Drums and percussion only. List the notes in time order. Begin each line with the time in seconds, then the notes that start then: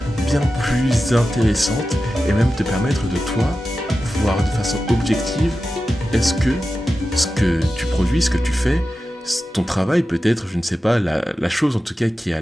0.06 cross-stick, closed hi-hat, mid tom
0.18 cross-stick, open hi-hat, high conga
0.31 cross-stick, closed hi-hat
0.43 kick, cross-stick, closed hi-hat, ride
0.55 closed hi-hat, mid tom
0.67 cross-stick, open hi-hat
0.80 closed hi-hat
0.92 kick, cross-stick, snare, closed hi-hat, ride
1.05 closed hi-hat, high conga
1.17 cross-stick, open hi-hat
1.30 closed hi-hat
1.42 kick, closed hi-hat, ride
1.54 cross-stick, snare, closed hi-hat
1.67 open hi-hat
1.79 cross-stick
1.92 kick, snare, closed hi-hat, ride
2.04 cross-stick, closed hi-hat, mid tom
2.16 open hi-hat, high conga
2.29 cross-stick, closed hi-hat
2.41 kick, closed hi-hat, ride
2.54 closed hi-hat
2.66 cross-stick, open hi-hat
2.79 closed hi-hat
2.91 kick, cross-stick, snare, closed hi-hat, ride
3.03 closed hi-hat, high conga
3.16 cross-stick, open hi-hat
3.28 closed hi-hat
3.40 kick, cross-stick, closed hi-hat, ride
3.53 closed hi-hat
3.65 open hi-hat
3.78 cross-stick
3.90 kick, snare, closed hi-hat, ride
4.03 cross-stick, closed hi-hat, mid tom
4.15 cross-stick, open hi-hat, high conga
4.27 cross-stick, closed hi-hat
4.39 kick, closed hi-hat, ride
4.52 cross-stick, closed hi-hat, mid tom
4.64 open hi-hat
4.77 closed hi-hat
4.89 kick, cross-stick, snare, closed hi-hat, ride
5.02 closed hi-hat, high conga
5.14 cross-stick, open hi-hat
5.26 closed hi-hat
5.39 kick, cross-stick, closed hi-hat, ride
5.51 snare, open hi-hat
5.63 cross-stick, open hi-hat
5.76 closed hi-hat
5.88 kick, snare, closed hi-hat, ride
6.01 cross-stick, closed hi-hat, mid tom
6.13 open hi-hat, high conga
6.26 cross-stick, high conga
6.38 kick, closed hi-hat, ride
6.50 cross-stick, closed hi-hat
6.62 open hi-hat
6.75 cross-stick, closed hi-hat
6.87 kick, snare, closed hi-hat, ride
7.00 closed hi-hat, high conga
7.12 cross-stick, open hi-hat
7.25 closed hi-hat
7.37 kick, snare
7.62 kick, crash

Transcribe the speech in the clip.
bien plus intéressante et même te permettre de toi voir de façon objective est-ce que ce que tu produis, ce que tu fais, ton travail peut-être, je ne sais pas, la, chose en tout cas qui est à